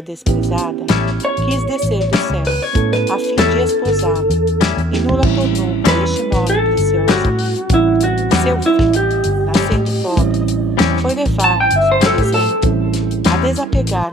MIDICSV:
0, 0, Header, 1, 6, 480
1, 0, Start_track
1, 0, Tempo, 618557
1, 213, Time_signature, 4, 2, 24, 8
1, 10891, End_track
2, 0, Start_track
2, 0, Title_t, "Lead electric guitar"
2, 0, Program_c, 0, 29
2, 967, Note_on_c, 0, 73, 80
2, 1884, Note_off_c, 0, 73, 0
2, 1917, Note_on_c, 0, 71, 69
2, 2037, Note_off_c, 0, 71, 0
2, 2037, Note_on_c, 0, 73, 77
2, 2265, Note_off_c, 0, 73, 0
2, 2275, Note_on_c, 0, 71, 64
2, 2611, Note_off_c, 0, 71, 0
2, 2631, Note_on_c, 0, 69, 86
2, 3556, Note_off_c, 0, 69, 0
2, 4564, Note_on_c, 0, 71, 88
2, 5017, Note_off_c, 0, 71, 0
2, 5041, Note_on_c, 0, 69, 86
2, 5495, Note_off_c, 0, 69, 0
2, 5517, Note_on_c, 0, 66, 97
2, 5973, Note_off_c, 0, 66, 0
2, 6006, Note_on_c, 0, 64, 82
2, 6225, Note_off_c, 0, 64, 0
2, 6237, Note_on_c, 0, 66, 86
2, 6693, Note_off_c, 0, 66, 0
2, 6721, Note_on_c, 0, 64, 85
2, 6942, Note_off_c, 0, 64, 0
2, 6956, Note_on_c, 0, 67, 80
2, 7876, Note_off_c, 0, 67, 0
2, 8878, Note_on_c, 0, 81, 91
2, 8991, Note_off_c, 0, 81, 0
2, 9005, Note_on_c, 0, 79, 78
2, 9125, Note_off_c, 0, 79, 0
2, 9125, Note_on_c, 0, 76, 76
2, 9235, Note_off_c, 0, 76, 0
2, 9246, Note_on_c, 0, 72, 64
2, 9342, Note_off_c, 0, 72, 0
2, 9361, Note_on_c, 0, 69, 83
2, 9478, Note_off_c, 0, 69, 0
2, 9478, Note_on_c, 0, 67, 80
2, 9575, Note_off_c, 0, 67, 0
2, 9578, Note_on_c, 0, 69, 84
2, 9807, Note_off_c, 0, 69, 0
2, 10891, End_track
3, 0, Start_track
3, 0, Title_t, "Reed electric piano"
3, 0, Program_c, 1, 4
3, 202, Note_on_c, 1, 59, 57
3, 213, Note_on_c, 1, 61, 51
3, 218, Note_on_c, 1, 64, 50
3, 223, Note_on_c, 1, 67, 60
3, 2100, Note_off_c, 1, 59, 0
3, 2106, Note_off_c, 1, 61, 0
3, 2108, Note_off_c, 1, 64, 0
3, 2111, Note_off_c, 1, 67, 0
3, 2122, Note_on_c, 1, 59, 52
3, 2128, Note_on_c, 1, 61, 49
3, 2138, Note_on_c, 1, 64, 47
3, 2142, Note_on_c, 1, 69, 58
3, 3780, Note_off_c, 1, 59, 0
3, 3783, Note_off_c, 1, 61, 0
3, 3788, Note_off_c, 1, 64, 0
3, 3790, Note_off_c, 1, 69, 0
3, 3815, Note_on_c, 1, 59, 49
3, 3819, Note_on_c, 1, 61, 42
3, 3824, Note_on_c, 1, 64, 44
3, 3828, Note_on_c, 1, 67, 53
3, 4048, Note_on_c, 1, 55, 66
3, 4055, Note_off_c, 1, 61, 0
3, 4057, Note_off_c, 1, 59, 0
3, 4059, Note_on_c, 1, 60, 60
3, 4061, Note_off_c, 1, 64, 0
3, 4063, Note_off_c, 1, 67, 0
3, 4065, Note_on_c, 1, 61, 55
3, 4071, Note_on_c, 1, 64, 67
3, 5942, Note_off_c, 1, 55, 0
3, 5947, Note_off_c, 1, 60, 0
3, 5950, Note_off_c, 1, 61, 0
3, 5953, Note_off_c, 1, 64, 0
3, 5972, Note_on_c, 1, 55, 54
3, 5977, Note_on_c, 1, 60, 45
3, 5985, Note_on_c, 1, 61, 46
3, 5995, Note_on_c, 1, 78, 61
3, 7861, Note_off_c, 1, 55, 0
3, 7864, Note_off_c, 1, 60, 0
3, 7868, Note_off_c, 1, 61, 0
3, 7873, Note_off_c, 1, 78, 0
3, 7884, Note_on_c, 1, 55, 64
3, 7886, Note_on_c, 1, 60, 59
3, 7897, Note_on_c, 1, 61, 62
3, 7901, Note_on_c, 1, 64, 68
3, 9774, Note_off_c, 1, 55, 0
3, 9776, Note_off_c, 1, 60, 0
3, 9781, Note_off_c, 1, 61, 0
3, 9783, Note_off_c, 1, 64, 0
3, 9797, Note_on_c, 1, 55, 54
3, 9806, Note_on_c, 1, 60, 46
3, 9813, Note_on_c, 1, 61, 49
3, 9821, Note_on_c, 1, 64, 60
3, 10891, Note_off_c, 1, 55, 0
3, 10891, Note_off_c, 1, 60, 0
3, 10891, Note_off_c, 1, 61, 0
3, 10891, Note_off_c, 1, 64, 0
3, 10891, End_track
4, 0, Start_track
4, 0, Title_t, "Clean electric guitar"
4, 0, Program_c, 2, 27
4, 692, Note_on_c, 2, 45, 83
4, 695, Note_on_c, 2, 55, 79
4, 702, Note_on_c, 2, 61, 78
4, 704, Note_on_c, 2, 64, 83
4, 845, Note_off_c, 2, 45, 0
4, 846, Note_off_c, 2, 55, 0
4, 850, Note_off_c, 2, 61, 0
4, 851, Note_off_c, 2, 64, 0
4, 1651, Note_on_c, 2, 45, 67
4, 1654, Note_on_c, 2, 55, 80
4, 1659, Note_on_c, 2, 64, 70
4, 1660, Note_on_c, 2, 61, 75
4, 1805, Note_off_c, 2, 45, 0
4, 1806, Note_off_c, 2, 55, 0
4, 1809, Note_off_c, 2, 61, 0
4, 1809, Note_off_c, 2, 64, 0
4, 2620, Note_on_c, 2, 45, 71
4, 2623, Note_on_c, 2, 55, 76
4, 2628, Note_on_c, 2, 61, 79
4, 2631, Note_on_c, 2, 64, 77
4, 2770, Note_off_c, 2, 45, 0
4, 2772, Note_off_c, 2, 55, 0
4, 2774, Note_off_c, 2, 61, 0
4, 2776, Note_off_c, 2, 64, 0
4, 3574, Note_on_c, 2, 45, 68
4, 3578, Note_on_c, 2, 55, 73
4, 3582, Note_on_c, 2, 61, 72
4, 3587, Note_on_c, 2, 64, 72
4, 3728, Note_off_c, 2, 45, 0
4, 3729, Note_off_c, 2, 55, 0
4, 3731, Note_off_c, 2, 61, 0
4, 3734, Note_off_c, 2, 64, 0
4, 4534, Note_on_c, 2, 45, 70
4, 4538, Note_on_c, 2, 55, 74
4, 4541, Note_on_c, 2, 60, 88
4, 4547, Note_on_c, 2, 61, 88
4, 4688, Note_off_c, 2, 45, 0
4, 4689, Note_off_c, 2, 55, 0
4, 4691, Note_off_c, 2, 60, 0
4, 4694, Note_off_c, 2, 61, 0
4, 5492, Note_on_c, 2, 45, 70
4, 5498, Note_on_c, 2, 55, 75
4, 5501, Note_on_c, 2, 60, 80
4, 5503, Note_on_c, 2, 61, 74
4, 5646, Note_off_c, 2, 45, 0
4, 5649, Note_off_c, 2, 55, 0
4, 5650, Note_off_c, 2, 60, 0
4, 5652, Note_off_c, 2, 61, 0
4, 6449, Note_on_c, 2, 45, 71
4, 6453, Note_on_c, 2, 55, 85
4, 6457, Note_on_c, 2, 60, 74
4, 6461, Note_on_c, 2, 61, 80
4, 6604, Note_off_c, 2, 45, 0
4, 6606, Note_off_c, 2, 55, 0
4, 6608, Note_off_c, 2, 60, 0
4, 6610, Note_off_c, 2, 61, 0
4, 7409, Note_on_c, 2, 45, 77
4, 7413, Note_on_c, 2, 55, 74
4, 7421, Note_on_c, 2, 60, 69
4, 7421, Note_on_c, 2, 61, 80
4, 7563, Note_off_c, 2, 45, 0
4, 7566, Note_off_c, 2, 55, 0
4, 7569, Note_off_c, 2, 60, 0
4, 7569, Note_off_c, 2, 61, 0
4, 8361, Note_on_c, 2, 45, 84
4, 8368, Note_on_c, 2, 55, 85
4, 8369, Note_on_c, 2, 60, 88
4, 8373, Note_on_c, 2, 61, 103
4, 8519, Note_off_c, 2, 45, 0
4, 8522, Note_off_c, 2, 55, 0
4, 8523, Note_off_c, 2, 60, 0
4, 8525, Note_off_c, 2, 61, 0
4, 9318, Note_on_c, 2, 45, 63
4, 9323, Note_on_c, 2, 55, 67
4, 9329, Note_on_c, 2, 60, 78
4, 9331, Note_on_c, 2, 61, 75
4, 9476, Note_off_c, 2, 45, 0
4, 9479, Note_off_c, 2, 55, 0
4, 9482, Note_off_c, 2, 60, 0
4, 9483, Note_off_c, 2, 61, 0
4, 10286, Note_on_c, 2, 45, 77
4, 10290, Note_on_c, 2, 55, 83
4, 10293, Note_on_c, 2, 60, 96
4, 10297, Note_on_c, 2, 61, 86
4, 10439, Note_off_c, 2, 45, 0
4, 10441, Note_off_c, 2, 55, 0
4, 10442, Note_off_c, 2, 60, 0
4, 10444, Note_off_c, 2, 61, 0
4, 10891, End_track
5, 0, Start_track
5, 0, Title_t, "Fingered electric bass"
5, 0, Program_c, 3, 33
5, 210, Note_on_c, 3, 33, 94
5, 431, Note_off_c, 3, 33, 0
5, 696, Note_on_c, 3, 33, 86
5, 915, Note_off_c, 3, 33, 0
5, 1069, Note_on_c, 3, 33, 80
5, 1287, Note_off_c, 3, 33, 0
5, 1420, Note_on_c, 3, 33, 80
5, 1638, Note_off_c, 3, 33, 0
5, 1783, Note_on_c, 3, 37, 74
5, 2004, Note_off_c, 3, 37, 0
5, 2139, Note_on_c, 3, 45, 95
5, 2358, Note_off_c, 3, 45, 0
5, 2618, Note_on_c, 3, 40, 78
5, 2838, Note_off_c, 3, 40, 0
5, 2990, Note_on_c, 3, 31, 69
5, 3310, Note_off_c, 3, 31, 0
5, 3334, Note_on_c, 3, 40, 81
5, 3674, Note_off_c, 3, 40, 0
5, 3702, Note_on_c, 3, 40, 76
5, 4026, Note_off_c, 3, 40, 0
5, 4060, Note_on_c, 3, 33, 95
5, 4508, Note_off_c, 3, 33, 0
5, 4543, Note_on_c, 3, 40, 86
5, 4760, Note_off_c, 3, 40, 0
5, 4911, Note_on_c, 3, 33, 76
5, 5230, Note_off_c, 3, 33, 0
5, 5262, Note_on_c, 3, 31, 76
5, 5598, Note_off_c, 3, 31, 0
5, 5627, Note_on_c, 3, 45, 85
5, 5846, Note_off_c, 3, 45, 0
5, 5975, Note_on_c, 3, 33, 96
5, 6425, Note_off_c, 3, 33, 0
5, 6457, Note_on_c, 3, 40, 84
5, 6676, Note_off_c, 3, 40, 0
5, 6824, Note_on_c, 3, 33, 73
5, 7145, Note_off_c, 3, 33, 0
5, 7179, Note_on_c, 3, 31, 83
5, 7515, Note_off_c, 3, 31, 0
5, 7542, Note_on_c, 3, 45, 89
5, 7762, Note_off_c, 3, 45, 0
5, 7894, Note_on_c, 3, 33, 94
5, 8343, Note_off_c, 3, 33, 0
5, 8381, Note_on_c, 3, 40, 88
5, 8597, Note_off_c, 3, 40, 0
5, 8735, Note_on_c, 3, 33, 71
5, 9059, Note_off_c, 3, 33, 0
5, 9094, Note_on_c, 3, 31, 79
5, 9431, Note_off_c, 3, 31, 0
5, 9455, Note_on_c, 3, 45, 83
5, 9677, Note_off_c, 3, 45, 0
5, 9802, Note_on_c, 3, 33, 98
5, 10254, Note_off_c, 3, 33, 0
5, 10287, Note_on_c, 3, 40, 90
5, 10507, Note_off_c, 3, 40, 0
5, 10656, Note_on_c, 3, 33, 72
5, 10891, Note_off_c, 3, 33, 0
5, 10891, End_track
6, 0, Start_track
6, 0, Title_t, "Drums"
6, 204, Note_on_c, 9, 42, 65
6, 207, Note_on_c, 9, 36, 88
6, 281, Note_off_c, 9, 42, 0
6, 284, Note_off_c, 9, 36, 0
6, 335, Note_on_c, 9, 42, 32
6, 413, Note_off_c, 9, 42, 0
6, 449, Note_on_c, 9, 42, 50
6, 527, Note_off_c, 9, 42, 0
6, 686, Note_on_c, 9, 42, 75
6, 697, Note_on_c, 9, 38, 99
6, 764, Note_off_c, 9, 42, 0
6, 775, Note_off_c, 9, 38, 0
6, 828, Note_on_c, 9, 38, 30
6, 906, Note_off_c, 9, 38, 0
6, 931, Note_on_c, 9, 42, 48
6, 1009, Note_off_c, 9, 42, 0
6, 1063, Note_on_c, 9, 42, 31
6, 1141, Note_off_c, 9, 42, 0
6, 1172, Note_on_c, 9, 42, 68
6, 1249, Note_off_c, 9, 42, 0
6, 1412, Note_on_c, 9, 42, 53
6, 1489, Note_off_c, 9, 42, 0
6, 1552, Note_on_c, 9, 38, 29
6, 1630, Note_off_c, 9, 38, 0
6, 1651, Note_on_c, 9, 42, 75
6, 1662, Note_on_c, 9, 38, 97
6, 1729, Note_off_c, 9, 42, 0
6, 1740, Note_off_c, 9, 38, 0
6, 1900, Note_on_c, 9, 46, 74
6, 1978, Note_off_c, 9, 46, 0
6, 2135, Note_on_c, 9, 36, 91
6, 2136, Note_on_c, 9, 42, 68
6, 2213, Note_off_c, 9, 36, 0
6, 2214, Note_off_c, 9, 42, 0
6, 2273, Note_on_c, 9, 42, 36
6, 2284, Note_on_c, 9, 38, 28
6, 2351, Note_off_c, 9, 42, 0
6, 2362, Note_off_c, 9, 38, 0
6, 2383, Note_on_c, 9, 42, 48
6, 2460, Note_off_c, 9, 42, 0
6, 2513, Note_on_c, 9, 42, 34
6, 2591, Note_off_c, 9, 42, 0
6, 2621, Note_on_c, 9, 42, 78
6, 2631, Note_on_c, 9, 38, 100
6, 2698, Note_off_c, 9, 42, 0
6, 2709, Note_off_c, 9, 38, 0
6, 2863, Note_on_c, 9, 42, 50
6, 2941, Note_off_c, 9, 42, 0
6, 2989, Note_on_c, 9, 42, 29
6, 2999, Note_on_c, 9, 38, 29
6, 3066, Note_off_c, 9, 42, 0
6, 3077, Note_off_c, 9, 38, 0
6, 3097, Note_on_c, 9, 42, 66
6, 3175, Note_off_c, 9, 42, 0
6, 3224, Note_on_c, 9, 42, 32
6, 3301, Note_off_c, 9, 42, 0
6, 3341, Note_on_c, 9, 42, 46
6, 3419, Note_off_c, 9, 42, 0
6, 3471, Note_on_c, 9, 42, 31
6, 3549, Note_off_c, 9, 42, 0
6, 3577, Note_on_c, 9, 42, 70
6, 3588, Note_on_c, 9, 38, 99
6, 3654, Note_off_c, 9, 42, 0
6, 3665, Note_off_c, 9, 38, 0
6, 3712, Note_on_c, 9, 42, 27
6, 3789, Note_off_c, 9, 42, 0
6, 3828, Note_on_c, 9, 38, 50
6, 3906, Note_off_c, 9, 38, 0
6, 3951, Note_on_c, 9, 43, 71
6, 4028, Note_off_c, 9, 43, 0
6, 4058, Note_on_c, 9, 49, 82
6, 4059, Note_on_c, 9, 36, 102
6, 4136, Note_off_c, 9, 36, 0
6, 4136, Note_off_c, 9, 49, 0
6, 4194, Note_on_c, 9, 42, 35
6, 4272, Note_off_c, 9, 42, 0
6, 4307, Note_on_c, 9, 42, 60
6, 4385, Note_off_c, 9, 42, 0
6, 4542, Note_on_c, 9, 42, 92
6, 4553, Note_on_c, 9, 38, 101
6, 4620, Note_off_c, 9, 42, 0
6, 4631, Note_off_c, 9, 38, 0
6, 4780, Note_on_c, 9, 42, 51
6, 4857, Note_off_c, 9, 42, 0
6, 4906, Note_on_c, 9, 36, 71
6, 4907, Note_on_c, 9, 42, 37
6, 4918, Note_on_c, 9, 38, 30
6, 4983, Note_off_c, 9, 36, 0
6, 4985, Note_off_c, 9, 42, 0
6, 4996, Note_off_c, 9, 38, 0
6, 5018, Note_on_c, 9, 42, 79
6, 5095, Note_off_c, 9, 42, 0
6, 5256, Note_on_c, 9, 42, 54
6, 5334, Note_off_c, 9, 42, 0
6, 5493, Note_on_c, 9, 42, 74
6, 5504, Note_on_c, 9, 38, 95
6, 5571, Note_off_c, 9, 42, 0
6, 5582, Note_off_c, 9, 38, 0
6, 5621, Note_on_c, 9, 42, 30
6, 5624, Note_on_c, 9, 36, 69
6, 5699, Note_off_c, 9, 42, 0
6, 5702, Note_off_c, 9, 36, 0
6, 5732, Note_on_c, 9, 46, 76
6, 5810, Note_off_c, 9, 46, 0
6, 5865, Note_on_c, 9, 42, 37
6, 5943, Note_off_c, 9, 42, 0
6, 5972, Note_on_c, 9, 42, 79
6, 5975, Note_on_c, 9, 36, 100
6, 6049, Note_off_c, 9, 42, 0
6, 6052, Note_off_c, 9, 36, 0
6, 6212, Note_on_c, 9, 42, 58
6, 6290, Note_off_c, 9, 42, 0
6, 6345, Note_on_c, 9, 42, 35
6, 6422, Note_off_c, 9, 42, 0
6, 6449, Note_on_c, 9, 42, 84
6, 6460, Note_on_c, 9, 38, 103
6, 6527, Note_off_c, 9, 42, 0
6, 6538, Note_off_c, 9, 38, 0
6, 6690, Note_on_c, 9, 42, 52
6, 6768, Note_off_c, 9, 42, 0
6, 6822, Note_on_c, 9, 36, 80
6, 6829, Note_on_c, 9, 38, 31
6, 6899, Note_off_c, 9, 36, 0
6, 6907, Note_off_c, 9, 38, 0
6, 6933, Note_on_c, 9, 42, 69
6, 7011, Note_off_c, 9, 42, 0
6, 7066, Note_on_c, 9, 42, 30
6, 7144, Note_off_c, 9, 42, 0
6, 7169, Note_on_c, 9, 42, 55
6, 7246, Note_off_c, 9, 42, 0
6, 7403, Note_on_c, 9, 42, 73
6, 7414, Note_on_c, 9, 38, 107
6, 7481, Note_off_c, 9, 42, 0
6, 7492, Note_off_c, 9, 38, 0
6, 7541, Note_on_c, 9, 36, 77
6, 7543, Note_on_c, 9, 42, 31
6, 7619, Note_off_c, 9, 36, 0
6, 7620, Note_off_c, 9, 42, 0
6, 7654, Note_on_c, 9, 46, 77
6, 7731, Note_off_c, 9, 46, 0
6, 7893, Note_on_c, 9, 36, 94
6, 7896, Note_on_c, 9, 42, 75
6, 7971, Note_off_c, 9, 36, 0
6, 7974, Note_off_c, 9, 42, 0
6, 8024, Note_on_c, 9, 42, 34
6, 8101, Note_off_c, 9, 42, 0
6, 8135, Note_on_c, 9, 42, 60
6, 8212, Note_off_c, 9, 42, 0
6, 8372, Note_on_c, 9, 42, 77
6, 8383, Note_on_c, 9, 38, 106
6, 8450, Note_off_c, 9, 42, 0
6, 8460, Note_off_c, 9, 38, 0
6, 8511, Note_on_c, 9, 38, 31
6, 8589, Note_off_c, 9, 38, 0
6, 8607, Note_on_c, 9, 42, 55
6, 8685, Note_off_c, 9, 42, 0
6, 8733, Note_on_c, 9, 42, 33
6, 8737, Note_on_c, 9, 36, 71
6, 8811, Note_off_c, 9, 42, 0
6, 8815, Note_off_c, 9, 36, 0
6, 8843, Note_on_c, 9, 42, 81
6, 8920, Note_off_c, 9, 42, 0
6, 9084, Note_on_c, 9, 42, 56
6, 9161, Note_off_c, 9, 42, 0
6, 9322, Note_on_c, 9, 42, 83
6, 9333, Note_on_c, 9, 38, 101
6, 9400, Note_off_c, 9, 42, 0
6, 9411, Note_off_c, 9, 38, 0
6, 9451, Note_on_c, 9, 42, 36
6, 9454, Note_on_c, 9, 36, 68
6, 9529, Note_off_c, 9, 42, 0
6, 9531, Note_off_c, 9, 36, 0
6, 9564, Note_on_c, 9, 46, 78
6, 9641, Note_off_c, 9, 46, 0
6, 9692, Note_on_c, 9, 42, 37
6, 9770, Note_off_c, 9, 42, 0
6, 9797, Note_on_c, 9, 42, 69
6, 9803, Note_on_c, 9, 36, 99
6, 9874, Note_off_c, 9, 42, 0
6, 9880, Note_off_c, 9, 36, 0
6, 10037, Note_on_c, 9, 42, 55
6, 10048, Note_on_c, 9, 38, 28
6, 10115, Note_off_c, 9, 42, 0
6, 10126, Note_off_c, 9, 38, 0
6, 10173, Note_on_c, 9, 42, 37
6, 10251, Note_off_c, 9, 42, 0
6, 10278, Note_on_c, 9, 42, 77
6, 10289, Note_on_c, 9, 38, 98
6, 10356, Note_off_c, 9, 42, 0
6, 10366, Note_off_c, 9, 38, 0
6, 10523, Note_on_c, 9, 42, 54
6, 10600, Note_off_c, 9, 42, 0
6, 10654, Note_on_c, 9, 36, 75
6, 10731, Note_off_c, 9, 36, 0
6, 10764, Note_on_c, 9, 42, 79
6, 10841, Note_off_c, 9, 42, 0
6, 10891, End_track
0, 0, End_of_file